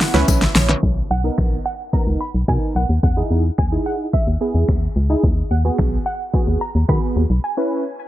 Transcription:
Already playing: C#3 B3 E4 G#5
0.00 F#5, snare, open hi-hat
0.14 C#2 C#4 E4 B4, snare, closed hi-hat
0.28 B1 E5, kick, closed hi-hat, tambourine
0.42 snare, closed hi-hat
0.55 A#1 C#5, snare, open hi-hat
0.69 E4 B4, snare, closed hi-hat
0.83 B1, kick
1.11 B1 F#5
1.24 B3 D#4 A#4
1.38 A#1, finger snap, kick
1.66 F#5
1.93 B3 D#4 A#4 A#5, kick
2.07 C#2
2.21 B5
2.35 B1
2.48 B2 B3 D#4 A#4 G#5, finger snap, kick
2.76 B1 F#5
2.89 D#2
3.03 E2 F#5, kick
3.17 D#4 E4 G#4
3.31 E2
3.58 D#2 G#5, finger snap, kick
3.72 D#4 E4 G#4
3.86 F#5
4.13 E5, kick
4.27 D#2
4.41 B3 E4 G#4
4.55 E2
4.69 D#2, finger snap, kick
4.96 C#2
5.10 D#4 E4 G#4
5.23 D#2, kick, closed hi-hat
5.37 closed hi-hat
5.51 D#2 F#5
5.65 B3 F#4 G#4, closed hi-hat
5.79 B1, finger snap, kick
5.92 closed hi-hat
6.06 F#5
6.20 closed hi-hat
6.33 B3 F#4 G#4, kick, closed hi-hat
6.47 D#2, closed hi-hat
6.61 A#5
6.75 D#2, closed hi-hat
6.88 D#3 B3 F#4 G#4 B5, finger snap, kick
7.02 closed hi-hat
7.16 D#2
7.30 B1, closed hi-hat
7.44 G#5
7.57 C#4 E4 B4

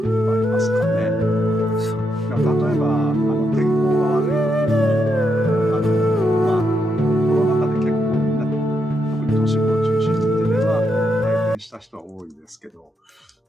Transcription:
0.03 A2 A3 A4
0.42 A4 B4
0.82 E3 C#5
1.19 A2 A3 A4
1.59 A4
1.99 A2
2.36 D3 A3 A4
2.44 F#4
2.75 D4 A4
3.14 A3 E4
3.52 D3 A3 A4
3.57 F#4
3.91 A4
4.30 D3 D5
4.68 A2 A3 C#5
5.06 A4 B4
5.45 E3 A4 B4
5.83 A2 A3 A4
6.22 F#4 A4
6.60 A2 E4
6.98 D3 A3 F#4
7.36 A4
7.75 A3
8.13 D3 A3
8.52 A4
8.91 D3
9.29 A2 A3 A4
9.68 A4
10.06 E3
10.45 A2 A3 C#5
10.83 A4 C#5
10.88 B4
11.22 A2 C#5

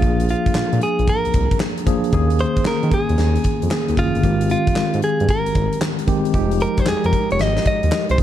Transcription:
Already playing: F3 A#3 D4 F4 G#4
0.02 A#1, kick, closed hi-hat
0.20 closed hi-hat
0.29 F4, closed hi-hat
0.46 kick, closed hi-hat
0.55 A#2, snare, clap
0.73 A#2, closed hi-hat
0.81 G#4, closed hi-hat
0.99 A#1, closed hi-hat
1.07 A#4, kick, closed hi-hat
1.25 C2, closed hi-hat
1.34 C2, kick, closed hi-hat
1.51 kick, closed hi-hat
1.60 snare, clap
1.78 closed hi-hat
1.86 F3 A#3 D4 G#4, kick, closed hi-hat
2.04 closed hi-hat
2.12 D#2 D#3 A#3 C#4 G#4, kick, closed hi-hat
2.30 closed hi-hat
2.39 C5, closed hi-hat
2.56 kick, closed hi-hat
2.65 D#3 A#4, snare, clap
2.83 D#3, closed hi-hat
2.91 G#4, kick, closed hi-hat
3.09 D#2, closed hi-hat
3.18 D#2, snare, closed hi-hat
3.36 closed hi-hat
3.44 kick, closed hi-hat
3.62 F2, closed hi-hat
3.71 snare, clap
3.88 D#2, closed hi-hat
3.97 F#1 D#3 A#3 C#4 F4 G#4, kick, closed hi-hat
4.15 G1, closed hi-hat
4.23 G#1 D#3 G#3 C4 G4, kick, closed hi-hat
4.41 closed hi-hat
4.50 F4, closed hi-hat
4.67 kick, closed hi-hat
4.76 G#2, snare, clap
4.94 G#2, closed hi-hat
5.02 G#4, closed hi-hat
5.20 G2, closed hi-hat
5.28 A#4, kick, closed hi-hat
5.46 G#1, closed hi-hat
5.55 G#1, kick, closed hi-hat
5.73 closed hi-hat
5.81 snare, clap
5.99 closed hi-hat
6.07 D#3 G#3 C4 G4, kick, closed hi-hat
6.25 closed hi-hat
6.34 F1 F3 G#3 D#4 G4, kick, closed hi-hat
6.51 closed hi-hat
6.60 A#4, closed hi-hat
6.77 C5, kick, closed hi-hat
6.86 F2 G#4, snare, clap
7.04 F2 A#4, closed hi-hat
7.13 kick, closed hi-hat
7.31 F1 C#5, closed hi-hat
7.39 G#1 D#5, snare, closed hi-hat
7.57 snare, closed hi-hat
7.65 D#5, kick, closed hi-hat
7.83 D#2, closed hi-hat
7.92 snare, clap
8.09 C2 C5, closed hi-hat
8.18 A#1 F3 A#3 D4, kick, closed hi-hat

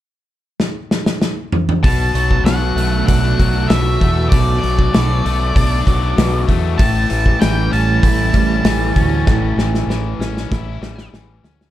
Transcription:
0.60 snare
0.91 snare
1.06 snare
1.22 snare
1.52 mid tom
1.69 mid tom
1.83 B1 B2 F#3 A3 D4 F#4 A5, kick, open hi-hat
2.14 B1 F#3, open hi-hat
2.31 kick
2.44 B1 B2 F#5, snare, open hi-hat
2.75 B1 A3, open hi-hat
3.06 B1 D4 F#5, kick, open hi-hat
3.39 B1 F#3, kick, open hi-hat
3.68 B1 B2 E5, snare, open hi-hat
4.00 E2 A3, kick, open hi-hat
4.29 B1 B2 D5, kick, open hi-hat
4.60 F#3 D5
4.64 B1, open hi-hat
4.79 kick
4.94 B1 B2, snare, open hi-hat
5.25 B1 A3, open hi-hat
5.55 B1 D4, kick, open hi-hat
5.86 B1 F#3, kick, open hi-hat
6.17 B1 B2, snare, open hi-hat
6.48 E2 A3, kick, open hi-hat
6.78 A1 A2 E3 G3 C#4 G4 A5, kick, open hi-hat
7.10 A1 E3, open hi-hat
7.26 kick
7.40 A1 E3 G5, snare, open hi-hat
7.71 A1 C#4 A5, open hi-hat
8.03 A1 E4, kick, open hi-hat
8.33 A1 G3, kick, open hi-hat
8.64 A1 E3, snare, open hi-hat
8.96 D2 C#4, kick, open hi-hat
9.27 A1 A2, kick, snare
9.57 A1 E3, snare
9.75 snare
9.87 A1 E3, snare
10.19 A1 C#4, snare
10.37 snare
10.51 A1 E4, kick, snare
10.82 A1 G3, snare
10.98 snare
11.13 A1 E3, snare
11.43 D2 C#4, snare
11.61 snare

